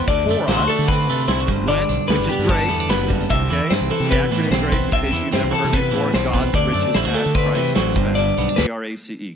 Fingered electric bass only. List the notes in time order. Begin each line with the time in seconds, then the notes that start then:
0.08 D2
0.26 F#2
0.48 A1
0.59 D2
0.79 D3
1.09 C3
1.28 C2
1.49 G1
1.90 B1
2.09 D2
2.18 G1
2.39 G2
2.70 E2
2.89 F#1
3.31 C2
3.51 E2
3.71 G2
3.81 C2
4.00 C3
4.31 A2
4.51 B1
4.93 C2
5.12 E2
5.33 G2
5.43 C2
5.64 C3
5.94 A2
6.14 B1
6.54 D2
6.75 F#2
6.95 A1
7.06 D2
7.26 D3
7.57 C3
7.76 A1
7.96 G1
8.37 B1
8.59 D2